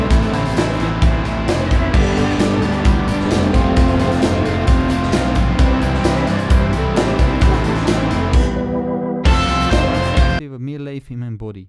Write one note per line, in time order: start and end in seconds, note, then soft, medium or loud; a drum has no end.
0.00 0.10 G3 loud
0.00 0.36 A3 medium
0.00 0.10 C4 medium
0.00 0.11 E4 medium
0.10 0.33 A1 loud
0.10 0.32 A2 loud
0.10 0.32 E3 loud
0.10 0.33 A3 loud
0.10 0.33 C4 loud
0.10 0.33 E4 loud
0.10 kick loud
0.10 closed hi-hat loud
0.10 tambourine soft
0.23 closed hi-hat medium
0.33 0.55 A1 loud
0.33 0.55 A2 medium
0.33 0.56 E3 medium
0.33 0.57 A3 medium
0.33 0.57 C4 medium
0.33 0.57 E4 medium
0.33 closed hi-hat medium
0.33 tambourine medium
0.37 0.66 C3 medium
0.37 0.66 A3 medium
0.46 closed hi-hat soft
0.56 0.79 A1 loud
0.56 0.77 A2 medium
0.56 0.78 E3 loud
0.56 0.78 A3 loud
0.56 0.78 C4 loud
0.56 0.79 E4 loud
0.56 snare loud
0.56 closed hi-hat medium
0.56 tambourine medium
0.78 1.01 A1 medium
0.78 1.01 A2 medium
0.78 1.02 E3 medium
0.78 1.01 A3 medium
0.78 1.02 C4 medium
0.78 1.03 E4 medium
0.78 closed hi-hat medium
0.78 tambourine soft
1.02 1.24 A1 medium
1.02 1.23 A2 medium
1.02 1.24 E3 medium
1.02 1.24 A3 medium
1.02 1.24 C4 medium
1.02 1.24 E4 medium
1.02 kick loud
1.02 closed hi-hat loud
1.02 tambourine medium
1.24 1.47 A1 medium
1.24 1.47 A2 medium
1.24 1.47 E3 medium
1.24 1.47 A3 medium
1.24 1.48 C4 medium
1.24 1.48 E4 medium
1.24 closed hi-hat medium
1.48 1.92 F1 medium
1.48 1.70 A2 medium
1.48 1.71 E3 medium
1.48 1.71 A3 loud
1.48 1.71 C4 loud
1.48 1.72 E4 loud
1.48 snare loud
1.48 closed hi-hat loud
1.48 tambourine loud
1.59 closed hi-hat soft
1.67 1.70 D#5 medium
1.67 kick medium
1.67 tambourine medium
1.71 1.93 A2 medium
1.71 1.93 E3 medium
1.71 1.93 A3 medium
1.71 1.93 C4 medium
1.71 1.94 E4 loud
1.71 2.16 E5 loud
1.71 closed hi-hat medium
1.94 2.16 G1 medium
1.94 2.16 G2 medium
1.94 2.17 D3 loud
1.94 2.24 D3 medium
1.94 2.24 G3 medium
1.94 2.18 G3 medium
1.94 2.25 B3 medium
1.94 2.17 B3 loud
1.94 2.18 D4 loud
1.94 2.18 G4 loud
1.94 kick loud
1.94 crash loud
2.16 2.38 G1 medium
2.16 2.38 G2 medium
2.16 2.39 D3 medium
2.16 2.40 G3 medium
2.16 2.40 B3 medium
2.16 2.40 D4 medium
2.16 2.40 G4 medium
2.16 2.40 D5 loud
2.16 closed hi-hat medium
2.16 tambourine medium
2.29 snare soft
2.38 2.61 G1 loud
2.38 2.61 G2 medium
2.38 2.62 D3 loud
2.38 2.62 G3 loud
2.38 2.63 B3 loud
2.38 2.62 D4 loud
2.38 2.63 G4 loud
2.38 2.63 A4 loud
2.38 snare loud
2.38 closed hi-hat loud
2.38 tambourine loud
2.51 closed hi-hat soft
2.60 2.84 D2 medium
2.60 2.84 G2 medium
2.60 2.84 D3 medium
2.60 2.84 G3 medium
2.60 2.85 D4 loud
2.60 2.84 G4 medium
2.60 closed hi-hat medium
2.60 tambourine soft
2.64 2.85 B3 medium
2.64 2.86 G4 medium
2.72 closed hi-hat soft
2.85 3.07 D2 medium
2.85 3.05 G2 loud
2.85 3.06 D3 loud
2.85 3.07 G3 loud
2.85 3.07 B3 medium
2.85 3.07 D4 medium
2.85 3.08 E4 medium
2.85 3.07 G4 medium
2.85 kick loud
2.85 closed hi-hat loud
2.85 tambourine medium
3.07 3.30 G1 medium
3.07 3.29 G2 medium
3.07 3.30 D3 medium
3.07 3.31 G3 medium
3.07 3.30 B3 medium
3.07 3.31 D4 medium
3.07 3.31 G4 medium
3.07 closed hi-hat medium
3.07 tambourine medium
3.20 snare soft
3.30 3.54 F1 medium
3.30 3.52 G2 medium
3.30 3.53 D3 loud
3.30 3.53 G3 medium
3.30 3.52 A3 medium
3.30 3.53 B3 loud
3.30 3.53 D4 medium
3.30 3.54 G4 loud
3.30 snare loud
3.30 closed hi-hat loud
3.30 tambourine loud
3.43 closed hi-hat soft
3.53 3.76 F1 medium
3.53 3.74 F2 loud
3.53 3.74 C3 loud
3.53 4.19 F3 medium
3.53 3.75 F3 loud
3.53 3.76 G3 medium
3.53 3.76 A3 soft
3.53 3.76 A3 loud
3.53 4.19 C4 medium
3.53 3.77 C4 loud
3.53 3.76 F4 loud
3.53 kick medium
3.53 closed hi-hat medium
3.53 tambourine medium
3.75 3.99 F1 loud
3.75 3.96 F2 medium
3.75 3.96 C3 loud
3.75 3.97 F3 loud
3.75 3.98 A3 loud
3.75 4.66 A3 loud
3.75 3.99 C4 loud
3.75 3.98 F4 loud
3.75 kick loud
3.75 closed hi-hat loud
3.88 closed hi-hat medium
3.97 4.22 F1 loud
3.97 4.20 F2 medium
3.97 4.20 C3 medium
3.97 4.21 F3 medium
3.97 4.21 A3 medium
3.97 4.22 C4 medium
3.97 4.22 F4 medium
3.97 closed hi-hat medium
3.97 tambourine medium
4.12 snare soft
4.12 closed hi-hat medium
4.21 4.45 F1 medium
4.21 4.42 F2 medium
4.21 4.43 C3 medium
4.21 4.43 F3 loud
4.21 4.44 A3 loud
4.21 4.44 C4 loud
4.21 4.45 F4 loud
4.21 snare loud
4.21 closed hi-hat loud
4.21 tambourine loud
4.43 4.67 F1 medium
4.43 4.65 F2 medium
4.43 4.66 C3 medium
4.43 4.65 F3 medium
4.43 4.66 A3 medium
4.43 4.67 C4 medium
4.43 4.66 F4 medium
4.43 closed hi-hat medium
4.43 tambourine soft
4.66 4.90 F1 medium
4.66 4.89 F2 medium
4.66 4.88 C3 medium
4.66 4.90 F3 medium
4.66 4.90 A3 loud
4.66 4.91 C4 loud
4.66 4.91 F4 medium
4.66 kick loud
4.66 closed hi-hat loud
4.66 tambourine medium
4.90 5.13 F1 medium
4.90 5.11 F2 medium
4.90 5.12 C3 medium
4.90 5.12 F3 medium
4.90 5.13 A3 medium
4.90 5.14 C4 medium
4.90 5.14 F4 loud
4.90 closed hi-hat medium
4.90 tambourine medium
5.03 snare soft
5.12 5.58 B1 medium
5.12 5.33 F2 loud
5.12 5.34 C3 medium
5.12 5.35 F3 medium
5.12 5.35 A3 loud
5.12 5.36 C4 loud
5.12 5.35 F4 loud
5.12 snare loud
5.12 closed hi-hat loud
5.12 tambourine loud
5.24 closed hi-hat soft
5.35 5.57 F2 loud
5.35 5.58 C3 loud
5.35 5.58 F3 medium
5.35 5.58 A3 loud
5.35 5.60 C4 medium
5.35 5.58 F4 medium
5.35 kick medium
5.35 closed hi-hat medium
5.35 tambourine medium
5.59 5.82 C2 loud
5.59 5.81 C3 loud
5.59 5.82 E3 loud
5.59 6.26 E3 medium
5.59 5.81 G3 loud
5.59 5.82 C4 loud
5.59 5.83 E4 loud
5.59 kick loud
5.59 closed hi-hat loud
5.63 6.27 G3 medium
5.63 6.27 C4 medium
5.82 6.04 C2 medium
5.82 6.04 C3 medium
5.82 6.05 E3 medium
5.82 6.04 G3 medium
5.82 6.05 C4 medium
5.82 6.06 E4 medium
5.82 closed hi-hat medium
5.82 tambourine medium
5.94 snare soft
6.04 6.26 C2 medium
6.04 6.24 C3 loud
6.04 6.26 E3 loud
6.04 6.25 G3 loud
6.04 6.25 C4 medium
6.04 6.27 E4 loud
6.04 6.28 E5 loud
6.04 snare loud
6.04 closed hi-hat loud
6.04 tambourine loud
6.16 closed hi-hat soft
6.26 6.49 G2 medium
6.26 6.48 C3 medium
6.26 6.48 E3 medium
6.26 6.49 G3 medium
6.26 6.49 C4 medium
6.26 6.49 E4 loud
6.26 closed hi-hat medium
6.26 tambourine soft
6.31 6.52 D5 medium
6.39 closed hi-hat soft
6.49 6.73 G2 medium
6.49 6.69 C3 loud
6.49 6.71 E3 loud
6.49 6.71 G3 loud
6.49 6.71 C4 loud
6.49 6.72 E4 loud
6.49 kick loud
6.49 closed hi-hat loud
6.49 tambourine medium
6.53 6.75 C5 loud
6.71 6.96 C2 medium
6.71 6.94 C3 medium
6.71 6.95 E3 medium
6.71 6.95 G3 medium
6.71 6.95 C4 medium
6.71 6.95 E4 loud
6.71 closed hi-hat medium
6.71 tambourine medium
6.78 6.98 A4 medium
6.95 7.18 A1 medium
6.95 7.17 C3 medium
6.95 7.18 E3 medium
6.95 7.18 G3 medium
6.95 7.19 C4 loud
6.95 7.19 E4 loud
6.95 7.20 G4 loud
6.95 snare loud
6.95 closed hi-hat loud
6.95 tambourine medium
7.08 closed hi-hat soft
7.18 7.41 C2 loud
7.18 7.40 C3 loud
7.18 7.41 E3 loud
7.18 7.41 G3 loud
7.18 7.41 C4 loud
7.18 7.41 E4 loud
7.18 kick medium
7.18 closed hi-hat medium
7.18 tambourine medium
7.23 7.44 E4 medium
7.41 7.64 A1 loud
7.41 7.64 A2 loud
7.41 7.74 C3 medium
7.41 7.65 E3 loud
7.41 7.65 A3 loud
7.41 7.74 A3 medium
7.41 7.66 C4 loud
7.41 7.66 E4 loud
7.41 kick loud
7.41 closed hi-hat loud
7.41 tambourine soft
7.45 7.66 D#4 loud
7.54 closed hi-hat medium
7.64 7.87 A1 loud
7.64 7.86 A2 medium
7.64 7.87 E3 medium
7.64 7.87 A3 medium
7.64 7.88 C4 medium
7.64 7.88 E4 loud
7.64 closed hi-hat medium
7.64 tambourine medium
7.68 7.89 D4 loud
7.75 snare soft
7.75 closed hi-hat soft
7.87 8.10 A1 medium
7.87 8.08 A2 loud
7.87 8.09 E3 medium
7.87 8.09 A3 loud
7.87 8.09 C4 loud
7.87 8.10 E4 loud
7.87 snare loud
7.87 closed hi-hat loud
7.87 tambourine loud
7.92 8.12 C4 loud
8.09 8.33 F1 medium
8.09 8.32 A2 medium
8.09 8.32 E3 medium
8.09 8.32 A3 medium
8.09 8.32 C4 medium
8.09 8.33 E4 loud
8.09 closed hi-hat medium
8.09 tambourine soft
8.14 8.35 A3 medium
8.33 9.23 E3 medium
8.33 8.58 G3 loud
8.33 9.23 B3 medium
8.33 kick loud
8.33 crash loud
8.56 8.58 F#3 medium
8.60 9.25 G3 loud
9.25 9.42 F1 loud
9.25 9.47 F2 medium
9.25 9.48 C3 loud
9.25 9.48 F3 loud
9.25 9.49 A3 loud
9.25 9.50 C4 loud
9.25 10.39 C4 medium
9.25 9.50 F4 loud
9.25 10.39 F4 medium
9.25 9.70 A4 medium
9.25 10.39 C5 medium
9.25 kick loud
9.25 crash loud
9.30 10.39 A4 medium
9.48 9.65 C2 medium
9.48 9.69 F2 medium
9.48 9.70 C3 medium
9.48 9.70 F3 medium
9.48 9.70 A3 medium
9.48 9.71 C4 medium
9.48 9.71 F4 medium
9.48 closed hi-hat medium
9.48 tambourine medium
9.60 tambourine medium
9.70 9.88 F1 medium
9.70 9.92 F2 medium
9.70 9.92 C3 medium
9.70 9.92 F3 medium
9.70 9.93 A3 medium
9.70 9.94 C4 medium
9.70 9.93 F4 medium
9.70 10.14 C5 loud
9.70 kick medium
9.70 snare loud
9.70 closed hi-hat medium
9.70 tambourine medium
9.93 10.11 F1 medium
9.93 10.16 F2 medium
9.93 10.16 C3 medium
9.93 10.17 F3 medium
9.93 10.18 A3 medium
9.93 10.17 C4 medium
9.93 10.17 F4 medium
9.93 closed hi-hat medium
9.93 tambourine medium
10.06 closed hi-hat soft
10.15 10.34 F1 medium
10.15 10.38 F2 medium
10.15 10.39 C3 medium
10.15 10.39 F3 medium
10.15 10.39 A3 medium
10.15 10.39 C4 medium
10.15 10.39 F4 medium
10.15 10.39 C5 medium
10.15 kick loud
10.15 closed hi-hat loud
10.15 tambourine soft
10.29 closed hi-hat soft